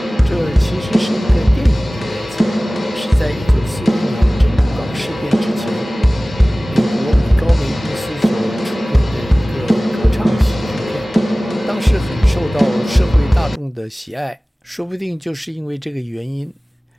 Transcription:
0.19 kick, crash
0.56 kick, crash
0.93 snare, crash
1.29 kick, crash
1.47 kick
1.65 kick, crash
2.01 crash
2.38 snare, crash
2.76 crash
3.12 kick, crash
3.49 kick, crash
3.86 snare, crash
4.22 kick, crash
4.41 kick
4.58 kick, crash
4.95 crash
5.31 snare, crash
5.67 crash
6.03 kick, crash
6.40 kick, crash
6.76 snare, crash
7.13 kick, crash
7.31 kick
7.49 kick, crash
7.69 snare
7.85 crash
8.22 snare, crash
8.58 crash
8.95 kick, crash
9.31 kick, crash
9.68 snare, crash
10.04 kick
10.25 snare
10.41 kick, crash
10.62 snare
10.77 crash
11.14 snare, crash
11.50 crash
11.87 kick, crash
12.23 kick, crash
12.59 snare, crash
12.96 kick, crash
13.14 kick
13.32 kick, crash
13.52 snare

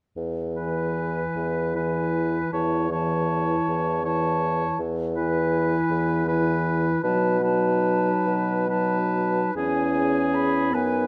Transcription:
0.17 E2
0.55 E3 E4 B4 G#5
1.36 E2
1.74 E3 E4 B4 G#5
2.51 E2 E3 E4 C#5 A5
2.91 E3 E4 C#5 A5
3.68 E2
4.04 E3 E4 C#5 A5
4.79 E2
5.15 E3 E4 B4 G#5
5.90 E2
6.26 E3 E4 B4 G#5
7.02 B2 F#3 D#4 B4 A5
7.41 F#3 D#4 B4 A5
8.26 B2
8.68 F#3 D#4 B4 A5
9.54 E2 C#4 E4 G#4 G#5
10.34 B5
10.72 F#2 B3 D#4 B4 G#5

